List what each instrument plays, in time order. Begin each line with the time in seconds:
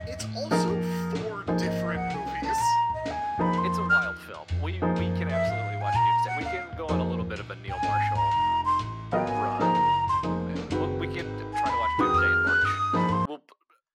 Already playing: upright bass F2, flute D#5
0.03 kick
0.19 upright bass A2, hi-hat pedal, ride
0.51 grand piano F3 A#3 D#4 G#4 A#4, snare
0.67 upright bass F2, ride
1.15 upright bass A#1, snare, hi-hat pedal, ride
1.47 grand piano F3 A#3 D#4 G#4 C5, kick, ride
1.62 upright bass G#1, flute D#5, ride
1.95 flute F#5, kick
2.10 upright bass C2, hi-hat pedal, ride
2.14 flute G#5
2.26 snare
2.42 flute A5, snare
2.58 upright bass A#1, flute A#5, ride
2.90 kick
2.94 flute D#5
3.05 upright bass D#2, snare, hi-hat pedal, ride
3.11 flute G#5
3.38 grand piano F3 A#3 D#4 G#4 C5, flute B5, muted upright bass stroke, kick
3.53 upright bass F2, ride
3.58 flute C6
3.89 flute F6
4.02 upright bass D#2, hi-hat pedal, ride
4.34 muted upright bass stroke, ride
4.48 upright bass F2, ride
4.82 grand piano F3 A#3 D#4 G#4 C5
4.96 upright bass F#2, hi-hat pedal, ride
5.29 flute E5, ride
5.45 upright bass G#2, ride
5.50 flute F5
5.81 flute G#5
5.92 upright bass A#2, flute A#5, hi-hat pedal, ride
6.25 flute F#5, ride
6.41 upright bass D#2, snare, ride
6.45 flute F5
6.73 kick
6.88 upright bass F2, grand piano F3 A#3 D#4 G#4 C5, hi-hat pedal, ride
7.20 kick
7.36 upright bass A#1, ride
7.68 flute G#5, kick
7.83 upright bass G#1, snare, hi-hat pedal, ride
8.15 flute A#5, kick, ride
8.31 upright bass F1, ride
8.65 flute C6
8.79 upright bass A1, hi-hat pedal, ride
9.11 grand piano F#3 B3 F4 A#4 D#5, flute G#5, ride
9.27 upright bass G#1, ride
9.59 grand piano F3 A#3 D#4 G#4 C5, flute A#5, snare
9.75 upright bass F#1, hi-hat pedal, ride
10.07 flute C6, kick, ride
10.23 upright bass F1, grand piano F3 A#3 D#4 G#4 C5, ride
10.55 snare
10.70 upright bass F#1, grand piano D#3 G#3 C4 F#4 B4, hi-hat pedal, ride
11.18 upright bass G#1, ride
11.53 flute G#5
11.65 upright bass D#2, snare, hi-hat pedal, ride
11.69 flute B5
11.98 grand piano D#3 G#3 C4 F#4 B4, flute D#6, kick, ride
12.13 upright bass F2, ride
12.18 flute F6
12.46 flute F#6, snare, ride
12.61 upright bass G2, flute D#6, hi-hat pedal, ride
12.93 grand piano F3 A#3 D#4 G#4 C5, flute B5, snare, ride
13.09 upright bass G#2, flute C6, ride